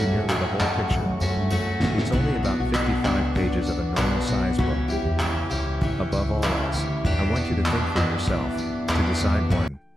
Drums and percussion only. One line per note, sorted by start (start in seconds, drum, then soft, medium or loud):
0.29 clap loud
0.29 tambourine medium
0.59 clap loud
0.59 tambourine medium
0.90 kick loud
0.90 tambourine soft
1.20 tambourine medium
1.50 tambourine medium
1.82 snare loud
1.82 tambourine soft
1.98 snare loud
2.13 kick loud
2.13 tambourine soft
2.44 tambourine soft
2.44 tambourine medium
2.74 clap loud
2.74 tambourine medium
3.05 clap loud
3.05 tambourine medium
3.36 kick loud
3.36 tambourine soft
3.66 tambourine medium
3.97 clap loud
3.97 tambourine medium
4.27 tambourine medium
4.27 tambourine soft
4.59 kick loud
4.90 tambourine medium
4.90 tambourine soft
5.19 clap loud
5.19 tambourine medium
5.51 tambourine soft
5.51 tambourine medium
5.81 kick loud
5.81 tambourine soft
6.12 tambourine soft
6.12 tambourine medium
6.42 clap loud
6.42 tambourine medium
6.73 tambourine soft
6.73 tambourine medium
7.05 kick loud
7.35 tambourine soft
7.35 tambourine medium
7.65 clap loud
7.65 tambourine medium
7.96 clap loud
7.96 tambourine medium
8.27 kick loud
8.27 tambourine soft
8.57 tambourine soft
8.57 tambourine medium
8.88 clap loud
8.88 tambourine medium
9.20 tambourine soft
9.20 tambourine medium
9.51 kick loud
9.51 tambourine soft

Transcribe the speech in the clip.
you nearly the whole picture. It's only about 55 pages of a normal size book. Above all else, I want you to think for yourself, to decide 1.